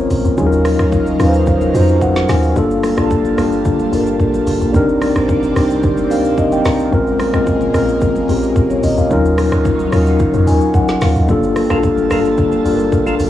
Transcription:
Already playing: analog synth pad A#2 G#3 A#3, tine electric piano G#3 C4 C#4 F4 A#4 C5 C#5
0.11 log drum bass A#1, open hi-hat, low conga, shaker
0.25 log drum bass C2, shaker
0.37 log drum bass D#2, tine electric piano F#3 C#4 D#4 F4 G#4, analog synth pad C#4 D#4 A#4 F5, kick, low conga, shaker
0.46 tine electric piano A#4
0.52 shaker
0.65 cross-stick, open hi-hat, high conga, shaker
0.79 log drum bass D2, cross-stick, shaker
0.92 kick, low conga, shaker
1.06 high conga, shaker
1.18 log drum bass D#2, tine electric piano F#3 C#4 D#4 F4 B4, cross-stick, open hi-hat, high conga, shaker
1.28 tine electric piano C5
1.34 shaker
1.47 kick, low conga, shaker
1.61 high conga, shaker
1.73 log drum bass F2, tine electric piano C#4 D#4 F4 F#4 C5, open hi-hat, high conga, shaker
1.88 shaker
2.01 tine electric piano F#5, kick, shaker
2.16 snare, high conga, shaker
2.29 log drum bass D#2, tine electric piano G#5, cross-stick, snare, open hi-hat, low conga, shaker
2.43 shaker
2.55 log drum bass G1, tine electric piano G3 A#3 D4 F4 A4, analog synth pad G3 A#3 F4 A5, kick, low conga, shaker
2.71 shaker
2.83 cross-stick, open hi-hat, high conga, shaker
2.96 log drum bass A#1, tine electric piano G3 A#3 D4 F4 A4, cross-stick, shaker
3.10 kick, low conga, shaker
3.25 high conga, shaker
3.37 log drum bass G1, tine electric piano G3 A#3 D4 F4 G4, cross-stick, open hi-hat, high conga, shaker
3.52 shaker
3.65 kick, low conga, shaker
3.79 high conga, shaker
3.91 log drum bass G1, tine electric piano G3 A#3 D4 F4 A#4, open hi-hat, high conga, shaker
4.07 shaker
4.20 log drum bass A#1, kick, shaker
4.34 high conga, shaker
4.47 log drum bass G1, open hi-hat, low conga, shaker
4.61 log drum bass A#1, shaker
4.73 log drum bass C2, analog synth pad C3 A#3 C4 D5, tine electric piano G3 C4 D4 D#4 A#4, kick, low conga, shaker
4.89 shaker
5.02 cross-stick, open hi-hat, high conga, shaker
5.16 log drum bass A#1, cross-stick, shaker
5.28 kick, low conga, shaker
5.43 high conga, shaker
5.55 log drum bass C2, tine electric piano G3 C4 D4 D#4 G4, cross-stick, open hi-hat, high conga, shaker
5.70 shaker
5.83 kick, low conga, shaker
5.97 high conga, shaker
6.09 log drum bass D2, tine electric piano G3 C4 D4 D#4 A#4 F5, open hi-hat, high conga, shaker
6.25 shaker
6.38 tine electric piano D#5, kick, shaker
6.52 tine electric piano G5, high conga, shaker
6.65 log drum bass C2, tine electric piano A#5, cross-stick, snare, open hi-hat, low conga, shaker
6.79 shaker
6.91 log drum bass A#1, analog synth pad A#2 G#3 A#3, tine electric piano G#3 C4 C#4 F4 A#4, kick, low conga, shaker
7.07 shaker
7.20 cross-stick, open hi-hat, high conga, shaker
7.33 log drum bass C2, tine electric piano G#3 C4 C#4 F4 A#4, cross-stick, shaker
7.46 kick, low conga, shaker
7.61 high conga, shaker
7.73 log drum bass A#1, tine electric piano G#3 C4 C#4 F4 A#4, cross-stick, open hi-hat, high conga, shaker
7.89 shaker
8.01 kick, low conga, shaker
8.16 high conga, shaker
8.27 log drum bass A#1, tine electric piano G#3 C4 C#4 F4 G4, open hi-hat, high conga, shaker
8.43 shaker
8.56 log drum bass C2, kick, shaker
8.70 tine electric piano C#5, high conga, shaker
8.83 log drum bass A#1, tine electric piano D#5, open hi-hat, low conga, shaker
8.98 log drum bass C2, tine electric piano F5, shaker
9.09 log drum bass D#2, tine electric piano F#3 C#4 D#4 F4 A#4, analog synth pad F#3 C#4 D#4 F4, kick, low conga, shaker
9.25 shaker
9.38 cross-stick, open hi-hat, high conga, shaker
9.52 log drum bass D2, cross-stick, shaker
9.64 kick, low conga, shaker
9.79 high conga, shaker
9.91 log drum bass D#2, tine electric piano F#3 C#4 D#4 F4 A#4, cross-stick, open hi-hat, high conga, shaker
10.07 shaker
10.19 kick, low conga, shaker
10.34 log drum bass F2, high conga, shaker
10.46 log drum bass D#2, tine electric piano F#3 C#4 D#4 F4 A#4 G#5, open hi-hat, high conga, shaker
10.61 shaker
10.74 log drum bass C#2, tine electric piano F#5, kick, shaker
10.88 snare, high conga, shaker
11.01 log drum bass D#2, tine electric piano F5, cross-stick, snare, open hi-hat, low conga, shaker
11.16 log drum bass D#2, shaker
11.28 log drum bass G1, tine electric piano G3 A#3 D4 F4 A4, analog synth pad G3 A#3 F4 A5, kick, low conga, shaker
11.43 shaker
11.56 cross-stick, open hi-hat, high conga, shaker
11.69 log drum bass A#1, tine electric piano G3 A#3 D4 F4 A4, tonewheel organ F4 A4 A#4, cross-stick, shaker
11.83 kick, low conga, shaker
11.97 high conga, shaker
12.09 log drum bass G1, tine electric piano G3 A#3 D4 F4 A4, tonewheel organ F4 A4 A#4, cross-stick, open hi-hat, high conga, shaker
12.25 shaker
12.38 kick, low conga, shaker
12.52 high conga, shaker
12.64 log drum bass G1, tine electric piano G3 A#3 D4 F4 A4, open hi-hat, high conga, shaker
12.74 tine electric piano A#4
12.79 shaker
12.92 log drum bass A#1, kick, shaker
13.06 tonewheel organ F4 A4 A#4, high conga, shaker
13.20 log drum bass G1, open hi-hat, low conga, shaker

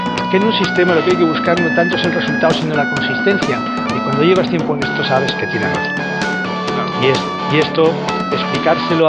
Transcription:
Already playing: overdriven electric guitar B2 F#3, lead electric guitar B4
0.06 picked electric bass B2, floor tom
0.17 overdriven electric guitar B2 F#3, lead electric guitar B4, kick, mid tom
0.41 overdriven electric guitar B2 F#3, floor tom
0.53 picked electric bass B1
0.63 overdriven electric guitar B2 F#3, lead electric guitar F#5, kick
0.76 floor tom
0.86 picked electric bass A1, overdriven electric guitar A3 B3 E4, mid tom
0.98 lead electric guitar E5
1.10 overdriven electric guitar A3 B3, kick, floor tom
1.34 overdriven electric guitar A3 B3
1.46 mid tom
1.57 picked electric bass A1, overdriven electric guitar A3 B3, lead electric guitar A5, kick, floor tom
1.69 picked electric bass B1
1.80 overdriven electric guitar A3 B3
1.91 picked electric bass A2, lead electric guitar G#5, floor tom
2.04 overdriven electric guitar A3 B3, kick, mid tom
2.27 overdriven electric guitar A3 B3, floor tom
2.38 picked electric bass A1
2.50 overdriven electric guitar A3 B3, kick, snare
2.62 floor tom
2.73 overdriven electric guitar A3 B3, lead electric guitar F#5, mid tom
2.96 picked electric bass A1, overdriven electric guitar A3 B3, kick, floor tom
3.19 overdriven electric guitar A3 B3
3.31 mid tom
3.42 picked electric bass A1, overdriven electric guitar A3 B3, lead electric guitar E5, kick, snare, floor tom
3.55 picked electric bass B1
3.66 overdriven electric guitar A3 B3
3.77 picked electric bass A2, floor tom
3.87 overdriven electric guitar A3 B3, lead electric guitar E5, kick, mid tom
4.13 overdriven electric guitar A3 B3, floor tom
4.24 picked electric bass A1
4.36 picked electric bass B1, overdriven electric guitar A3 B3, kick
4.47 floor tom
4.59 picked electric bass C#2, overdriven electric guitar A3 B3, mid tom
4.82 picked electric bass D2, overdriven electric guitar D3 F#3 A3, lead electric guitar F#5, kick, floor tom
5.05 overdriven electric guitar D3 F#3 A3 D4 F#4, lead electric guitar G#5
5.16 mid tom
5.28 picked electric bass D2, overdriven electric guitar D3 F#3, kick, floor tom
5.40 picked electric bass F#2
5.53 overdriven electric guitar D3 F#3 A3 D4 F#4
5.62 picked electric bass D3, floor tom
5.74 overdriven electric guitar D3 F#3, lead electric guitar A5, kick, mid tom
5.97 overdriven electric guitar D3 F#3 A3 D4 F#4, lead electric guitar G#5, floor tom
6.10 picked electric bass D2
6.21 overdriven electric guitar D3 F#3, lead electric guitar F#5, kick, snare
6.33 floor tom
6.44 overdriven electric guitar D3 F#3 A3 D4 F#4, lead electric guitar D5, mid tom
6.67 picked electric bass D2, overdriven electric guitar D3 F#3, kick, floor tom
6.92 overdriven electric guitar D3 F#3 A3 D4 F#4
7.03 mid tom
7.14 picked electric bass D2, overdriven electric guitar D3 F#3, kick, snare, floor tom
7.27 picked electric bass F#2
7.39 overdriven electric guitar D3 F#3 A3 D4 F#4
7.50 picked electric bass D3, floor tom
7.61 overdriven electric guitar D3 F#3, kick, mid tom
7.84 overdriven electric guitar D3 F#3 A3 D4 F#4, floor tom
7.96 picked electric bass D2
8.09 overdriven electric guitar D3 F#3, lead electric guitar E5, kick
8.20 floor tom
8.31 overdriven electric guitar D3 F#3 A3 D4 F#4, mid tom
8.43 lead electric guitar D5
8.54 picked electric bass E2, overdriven electric guitar E3 B3 D4, kick, floor tom
8.79 overdriven electric guitar E3 G#3 B3 D4 E4
8.90 mid tom

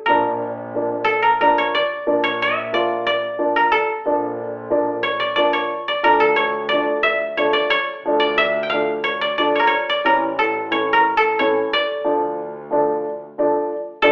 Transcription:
Already playing: koto G4 A4
0.06 double bass A#1, upright piano F3 A#3 D4, koto A#4
0.75 upright piano F3 A#3 D4
1.04 koto A4
1.22 koto A#4
1.41 upright piano F3 A#3 D4, koto A#4
1.58 koto C#5
1.75 koto D5
2.06 double bass A#1, upright piano F3 A#3 D4
2.24 koto C#5
2.42 koto E5
2.73 upright piano F3 A#3 F4, koto D5
3.07 koto D5
3.39 upright piano F3 A#3 D4
3.56 koto A#4
3.72 koto A4
4.05 double bass A#1, upright piano F3 A#3 D4
4.70 upright piano F3 A#3 D4
5.03 koto C#5
5.20 koto D5
5.36 upright piano F3 A#3 D4, koto D5
5.53 koto C#5
5.88 koto D5
6.03 double bass D2, upright piano F3 A3 D4, koto A#4
6.20 koto A4
6.36 koto C#5
6.69 upright piano F3, koto D5
6.73 upright piano A3 D4
7.03 koto E5
7.37 upright piano F3 A3 D4, koto C#5
7.53 koto D5
7.70 koto C#5
8.04 double bass D2, upright piano F3 A3 D4
8.20 koto D5
8.38 koto E5
8.63 koto G5
8.70 upright piano F3 A3 D4, koto F5
9.04 koto C#5
9.21 koto D5
9.38 upright piano F3 A3 D4, koto D5
9.55 koto C#5
9.59 koto A#4
9.67 koto C#5
9.89 koto D5
10.05 double bass A1, upright piano E3 C#4, koto A#4
10.39 koto A4
10.71 upright piano E3 A3 C#4, koto C#5
10.93 koto A#4
11.17 koto A4
11.39 upright piano E3 A3 C#4, koto C#5
11.73 koto D5
12.03 double bass D2, upright piano F3 A3 D4
12.71 upright piano F3 A3 D4
13.38 upright piano F3 A3 D4
14.02 double bass D2, upright piano F3 A3 D4, koto A4

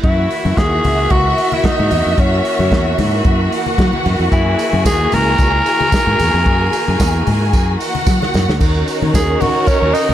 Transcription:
0.04 fingered electric bass F#2, string section E3 A#3 F#4, tenor saxophone E4, violin section F#4 E5, kick, closed hi-hat
0.29 open hi-hat, muted conga
0.45 fingered electric bass F#2, high conga
0.57 fingered electric bass D#2, tenor saxophone G#4, kick, snare, closed hi-hat, muted conga
0.84 fingered electric bass C#2, open hi-hat, high conga, low conga
1.10 fingered electric bass C#2, tenor saxophone F#4, kick, closed hi-hat, high conga
1.38 open hi-hat, muted conga
1.52 tenor saxophone E4, high conga
1.64 tenor saxophone D#4, kick, snare, closed hi-hat, muted conga, high conga
1.79 fingered electric bass G#2, high conga
1.91 fingered electric bass E2, open hi-hat, low conga
2.06 fingered electric bass F2
2.18 fingered electric bass F#2, tenor saxophone C#4, kick, closed hi-hat
2.45 open hi-hat
2.59 fingered electric bass F#2, high conga
2.72 fingered electric bass E2, kick, snare, closed hi-hat
2.98 fingered electric bass G#2, open hi-hat, muted conga, high conga, low conga
3.25 fingered electric bass F#2, kick, closed hi-hat, high conga
3.51 violin section F#4 F#5, open hi-hat
3.66 high conga
3.78 fingered electric bass F#3, kick, snare, closed hi-hat, muted conga, high conga
3.93 high conga
4.05 fingered electric bass F#2, open hi-hat, muted conga, low conga
4.20 fingered electric bass F2
4.32 fingered electric bass F#2, tenor saxophone E4, violin section G#4 G#5, kick, closed hi-hat, tambourine
4.59 open hi-hat, tambourine
4.73 fingered electric bass F#2, high conga
4.85 fingered electric bass D#2, tenor saxophone G#4, kick, snare, closed hi-hat, tambourine
5.12 fingered electric bass C#2, tenor saxophone A#4, open hi-hat, tambourine, high conga, low conga
5.38 fingered electric bass C#2, kick, closed hi-hat, tambourine, muted conga, high conga
5.66 open hi-hat, tambourine, muted conga
5.81 high conga
5.92 kick, snare, closed hi-hat, tambourine, muted conga, high conga
6.07 fingered electric bass G#2, high conga
6.19 fingered electric bass E2, open hi-hat, tambourine, low conga
6.34 fingered electric bass F2
6.46 fingered electric bass F#2, kick, closed hi-hat
6.72 open hi-hat, tambourine, muted conga
6.88 fingered electric bass F#2, high conga
7.00 fingered electric bass E2, kick, snare, closed hi-hat, tambourine
7.27 fingered electric bass G#2, open hi-hat, muted conga, high conga, low conga
7.53 fingered electric bass F#2, kick, closed hi-hat, tambourine, high conga
7.80 violin section F#4 F#5, open hi-hat, tambourine
7.95 high conga
8.07 fingered electric bass F#3, kick, snare, tambourine, high conga
8.22 snare, high conga
8.34 fingered electric bass F#2, snare, tambourine, muted conga, low conga
8.48 fingered electric bass D2, snare
8.60 fingered electric bass D#2, string section D#3 C#4 F#4, violin section D#4 A#4, kick, crash, tambourine, muted conga
8.88 open hi-hat, tambourine
9.02 fingered electric bass D#3, high conga
9.14 fingered electric bass D#2, tenor saxophone G#4, kick, snare, tambourine
9.40 tenor saxophone F#4, open hi-hat, tambourine, muted conga, high conga, low conga
9.67 tenor saxophone C#4, kick, closed hi-hat, tambourine, high conga
9.82 fingered electric bass D#2
9.94 tenor saxophone D#4, open hi-hat, tambourine, muted conga
10.09 fingered electric bass C#2, high conga

